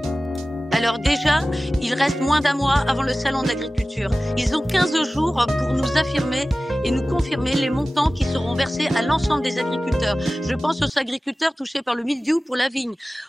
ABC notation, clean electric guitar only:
X:1
M:4/4
L:1/8
Q:"Swing 16ths" 1/4=88
K:Fphr
V:1 name="Clean electric guitar"
z2 [Gdf] z3 [Gdf] z | z2 [EAc] z3 [EAc] z | z2 [EFc] z3 [EFc] z | z2 [EAc] z3 [EAc] z |]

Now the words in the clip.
Alors déjà, il reste moins d'un mois avant le salon de l'agriculture. Ils ont 15 jours pour nous affirmer et nous confirmer les montants qui seront versés à l'ensemble des agriculteurs. Je pense aux agriculteurs touchés par le mildiou pour la vigne,